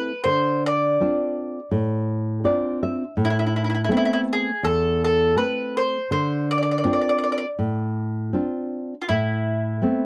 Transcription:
0.00 0.10 A3 soft
0.00 0.11 C4 soft
0.00 0.11 E4 soft
0.00 0.23 B4 medium
0.24 0.97 D3 medium
0.24 0.63 C5 medium
0.66 1.69 D5 medium
1.00 1.58 C4 soft
1.00 1.59 D4 soft
1.00 1.59 F4 soft
1.71 2.42 A2 medium
2.44 3.03 C4 soft
2.44 3.03 D4 soft
2.44 3.04 F4 soft
2.44 2.82 D5 medium
2.83 3.15 E5 medium
3.17 3.88 A2 medium
3.25 3.29 E4 medium
3.30 3.37 E4 medium
3.39 3.45 E4 medium
3.47 3.53 E4 soft
3.56 3.62 E4 soft
3.64 3.69 E4 soft
3.70 3.73 E4 medium
3.75 3.81 E4 soft
3.84 3.89 E4 medium
3.89 4.48 A3 soft
3.89 4.49 B3 soft
3.89 4.49 C4 soft
3.89 3.96 E4 soft
3.97 4.03 E4 medium
4.05 4.12 E4 medium
4.13 4.20 E4 medium
4.33 4.66 G#4 medium
4.63 5.35 E2 medium
4.63 5.02 A4 medium
5.04 5.35 A4 medium
5.36 5.95 A3 soft
5.36 5.96 C4 soft
5.36 5.77 B4 medium
5.77 6.11 C5 medium
6.11 6.82 D3 medium
6.11 6.49 C5 medium
6.51 6.57 D5 medium
6.58 6.61 D5 medium
6.63 6.70 D5 medium
6.71 6.77 D5 medium
6.78 6.83 D5 medium
6.84 7.44 C4 soft
6.84 7.44 D4 soft
6.84 7.44 F4 soft
6.84 6.92 D5 medium
6.93 7.00 D5 medium
7.01 7.08 D5 soft
7.09 7.17 D5 medium
7.18 7.22 D5 medium
7.24 7.31 D5 medium
7.32 7.37 D5 medium
7.38 7.45 D5 medium
7.59 8.31 A2 medium
8.33 8.93 C4 soft
8.33 8.93 D4 soft
8.33 8.94 F4 soft
9.02 9.08 F4 medium
9.09 9.81 A2 medium
9.09 10.05 E4 medium
9.82 10.05 A3 soft
9.82 10.05 B3 soft
9.82 10.05 C4 soft

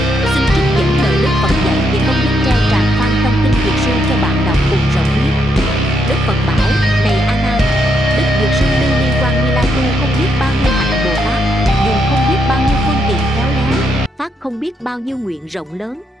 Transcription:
0.00 0.44 C1 medium
0.00 0.47 C2 loud
0.00 0.22 C5 loud
0.23 0.47 A#4 medium
0.47 1.45 C#1 medium
0.47 1.48 C#2 loud
0.47 0.74 G4 loud
0.47 kick loud
0.47 crash medium
0.76 0.99 F4 medium
0.98 crash medium
1.03 1.25 G4 medium
1.26 1.50 F4 medium
1.49 2.47 C1 loud
1.49 2.50 C2 loud
1.49 1.75 D#4 medium
1.49 kick loud
1.49 snare loud
1.49 crash medium
2.00 2.51 D#4 medium
2.00 crash medium
2.51 3.49 G#1 loud
2.51 3.52 G#2 loud
2.51 4.52 D#4 loud
2.51 kick loud
2.51 crash medium
3.02 crash medium
3.53 4.50 C1 medium
3.53 4.53 C2 loud
3.53 kick loud
3.53 crash medium
4.04 crash medium
4.54 5.52 C#1 loud
4.54 5.55 C#2 loud
4.54 kick loud
4.54 crash medium
5.05 crash medium
5.55 6.54 C1 loud
5.55 6.57 C2 loud
5.55 kick loud
5.55 snare loud
5.55 crash medium
6.08 crash medium
6.57 7.56 G#1 loud
6.57 7.58 G#2 loud
6.57 6.83 C5 loud
6.57 kick loud
6.57 crash medium
6.82 7.08 D#5 medium
7.09 7.58 F5 medium
7.09 crash medium
7.59 8.57 C1 loud
7.59 8.60 C2 loud
7.59 9.59 D#5 loud
7.59 kick loud
7.59 crash loud
8.11 crash medium
8.61 9.59 C#1 loud
8.61 9.61 C#2 loud
8.61 kick loud
8.61 crash medium
9.12 crash medium
9.62 10.60 C1 medium
9.62 10.63 C2 loud
9.62 kick loud
9.62 snare loud
9.62 crash medium
10.14 crash medium
10.41 snare soft
10.63 11.62 G#1 loud
10.63 11.64 G#2 loud
10.63 10.90 C5 loud
10.63 kick loud
10.63 crash medium
10.92 11.16 D#5 loud
11.15 11.66 F5 medium
11.15 crash medium
11.66 12.64 C1 loud
11.66 12.66 C2 loud
11.66 13.67 G5 loud
11.66 kick loud
11.66 crash medium
12.17 crash medium
12.68 13.65 C#1 loud
12.68 13.68 C#2 loud
12.68 kick loud
12.68 crash medium
13.18 crash medium
13.68 14.06 C1 loud
13.68 14.06 C2 loud
13.68 snare medium

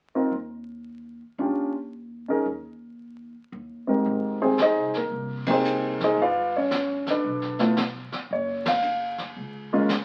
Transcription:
0.15 0.31 C4 medium
0.15 0.31 D#4 soft
0.15 0.32 F4 medium
0.15 0.32 A#4 medium
0.32 1.21 D#2 medium
1.38 2.27 D#2 medium
1.38 1.71 C#4 medium
1.38 1.71 D4 medium
1.38 1.72 F4 soft
1.38 1.72 G4 medium
2.28 2.44 C#4 medium
2.28 2.45 D#4 soft
2.28 2.45 G#4 soft
2.28 2.45 A#4 medium
2.45 3.34 D#2 medium
3.52 4.02 D#2 medium
3.87 4.55 G#2 medium
3.87 4.41 C4 soft
3.87 4.55 D#4 soft
3.87 4.41 G4 medium
3.87 4.56 A#4 medium
4.05 4.72 G#1 medium
4.05 brush sweep soft
4.42 4.59 C4 medium
4.42 4.59 G4 medium
4.42 4.59 G#4 medium
4.42 4.59 C5 medium
4.58 4.95 D#5 medium
4.58 snare medium
4.58 hi-hat pedal soft
4.62 4.95 D#4 medium
4.62 4.95 G#4 medium
4.62 4.95 C5 medium
4.76 4.93 C2 medium
4.94 5.11 A1 medium
4.94 5.45 A#3 medium
4.94 5.45 A#4 medium
4.94 snare soft
5.11 6.14 C2 medium
5.11 brush sweep soft
5.46 6.14 A#3 medium
5.46 5.49 C4 medium
5.46 6.03 D#4 medium
5.46 5.98 C5 medium
5.46 6.15 G5 medium
5.46 kick medium
5.46 ride medium
5.51 5.98 C4 medium
5.51 5.98 G4 medium
5.51 5.98 G#4 medium
5.65 hi-hat pedal medium
6.00 kick soft
6.00 snare soft
6.04 6.19 D#4 medium
6.04 6.20 G#4 medium
6.04 6.19 C5 medium
6.04 6.19 D#5 medium
6.18 7.20 G1 medium
6.18 brush sweep soft
6.22 6.55 F4 medium
6.22 6.55 B4 medium
6.22 6.54 D5 medium
6.22 6.54 F5 loud
6.57 7.05 C#4 medium
6.57 7.04 C#5 medium
6.71 snare medium
6.71 hi-hat pedal medium
7.06 7.58 A4 medium
7.06 7.58 D5 medium
7.06 snare soft
7.10 7.58 D4 medium
7.10 7.58 B4 medium
7.24 8.09 B1 medium
7.24 brush sweep soft
7.42 snare soft
7.59 7.75 A3 medium
7.59 7.76 B3 medium
7.59 7.76 E4 medium
7.59 7.76 F4 medium
7.59 snare soft
7.77 snare medium
7.77 hi-hat pedal medium
8.12 muted upright bass stroke soft
8.12 snare soft
8.30 9.32 F#1 medium
8.30 8.66 C#5 medium
8.30 brush sweep soft
8.66 9.16 F5 medium
8.66 snare medium
8.66 ride medium
8.83 hi-hat pedal soft
9.18 snare soft
9.35 10.04 C#2 medium
9.35 brush sweep soft
9.73 9.88 G#3 medium
9.73 9.88 A#3 medium
9.73 9.88 C#4 medium
9.73 9.88 F4 medium
9.89 snare medium
9.89 hi-hat pedal medium

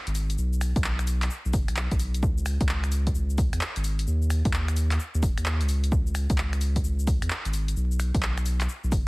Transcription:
0.07 0.36 G#1 medium
0.07 closed hi-hat medium
0.07 shaker soft
0.15 open hi-hat loud
0.15 shaker medium
0.30 closed hi-hat medium
0.30 shaker soft
0.38 0.73 B1 medium
0.38 shaker soft
0.53 shaker soft
0.61 finger snap medium
0.61 open hi-hat loud
0.61 shaker medium
0.76 1.29 B1 loud
0.76 kick loud
0.76 closed hi-hat medium
0.76 shaker soft
0.84 clap loud
0.84 shaker soft
0.99 finger snap medium
0.99 closed hi-hat soft
0.99 shaker soft
1.07 open hi-hat loud
1.07 shaker medium
1.22 clap medium
1.22 closed hi-hat medium
1.22 shaker soft
1.30 shaker soft
1.45 1.55 B1 loud
1.45 shaker soft
1.53 1.67 F#1 medium
1.53 kick loud
1.53 open hi-hat loud
1.53 shaker medium
1.68 1.88 B1 medium
1.68 finger snap medium
1.68 closed hi-hat medium
1.68 shaker soft
1.77 clap loud
1.77 shaker soft
1.91 2.24 B1 loud
1.91 kick medium
1.91 closed hi-hat medium
1.91 shaker soft
1.99 open hi-hat loud
1.99 shaker medium
2.14 closed hi-hat medium
2.14 shaker soft
2.23 2.58 C#2 loud
2.23 kick loud
2.23 shaker soft
2.38 shaker soft
2.46 finger snap medium
2.46 open hi-hat loud
2.46 shaker medium
2.61 3.13 C#2 loud
2.61 kick loud
2.61 closed hi-hat medium
2.61 shaker soft
2.69 clap loud
2.69 shaker soft
2.84 finger snap medium
2.84 closed hi-hat soft
2.84 shaker soft
2.92 open hi-hat loud
2.92 shaker medium
3.07 kick medium
3.07 closed hi-hat medium
3.07 shaker soft
3.15 3.50 C#2 medium
3.15 shaker soft
3.30 shaker soft
3.38 kick loud
3.38 open hi-hat loud
3.38 shaker medium
3.53 3.60 E2 loud
3.53 finger snap medium
3.53 closed hi-hat medium
3.53 shaker soft
3.61 clap loud
3.61 shaker soft
3.76 4.06 G#1 medium
3.76 closed hi-hat medium
3.76 shaker soft
3.84 open hi-hat loud
3.84 shaker medium
3.99 closed hi-hat medium
3.99 shaker soft
4.07 4.42 D#2 medium
4.07 shaker soft
4.22 shaker soft
4.30 finger snap medium
4.30 open hi-hat loud
4.30 shaker medium
4.45 4.98 D#2 loud
4.45 kick loud
4.45 closed hi-hat medium
4.45 shaker soft
4.53 clap loud
4.53 shaker soft
4.68 finger snap medium
4.68 closed hi-hat soft
4.68 shaker soft
4.77 open hi-hat loud
4.77 shaker medium
4.91 clap medium
4.91 closed hi-hat medium
4.91 shaker soft
5.00 shaker soft
5.14 5.24 D#2 loud
5.14 shaker soft
5.23 5.36 D#1 medium
5.23 kick loud
5.23 open hi-hat loud
5.23 shaker medium
5.38 5.62 D#2 medium
5.38 finger snap medium
5.38 closed hi-hat medium
5.38 shaker soft
5.46 clap loud
5.46 shaker soft
5.61 6.27 C#2 loud
5.61 closed hi-hat medium
5.61 shaker soft
5.69 open hi-hat loud
5.69 shaker medium
5.84 closed hi-hat medium
5.84 shaker soft
5.92 kick loud
5.92 shaker soft
6.07 shaker soft
6.15 finger snap medium
6.15 open hi-hat loud
6.15 shaker medium
6.30 6.83 C#2 loud
6.30 kick loud
6.30 closed hi-hat medium
6.30 shaker soft
6.38 clap loud
6.38 shaker soft
6.53 finger snap medium
6.53 closed hi-hat soft
6.53 shaker soft
6.61 open hi-hat loud
6.61 shaker medium
6.76 kick medium
6.76 closed hi-hat medium
6.76 shaker soft
6.84 7.19 C#2 medium
6.84 shaker soft
6.99 shaker soft
7.07 kick loud
7.07 open hi-hat loud
7.07 shaker medium
7.22 7.29 E2 loud
7.22 finger snap medium
7.22 closed hi-hat medium
7.22 shaker soft
7.30 clap loud
7.30 shaker soft
7.45 7.75 G#1 medium
7.45 closed hi-hat medium
7.45 shaker soft
7.53 open hi-hat loud
7.53 shaker medium
7.68 closed hi-hat medium
7.68 shaker soft
7.76 8.12 B1 medium
7.76 shaker soft
7.91 shaker soft
8.00 finger snap medium
8.00 open hi-hat loud
8.00 shaker medium
8.15 8.67 B1 loud
8.15 kick loud
8.15 closed hi-hat medium
8.15 shaker soft
8.23 clap loud
8.23 shaker soft
8.38 finger snap medium
8.38 closed hi-hat soft
8.38 shaker soft
8.46 open hi-hat loud
8.46 shaker medium
8.61 clap medium
8.61 closed hi-hat medium
8.61 shaker soft
8.69 shaker soft
8.84 8.93 B1 loud
8.84 shaker soft
8.92 9.08 F#1 medium
8.92 kick loud
8.92 open hi-hat loud
8.92 shaker medium

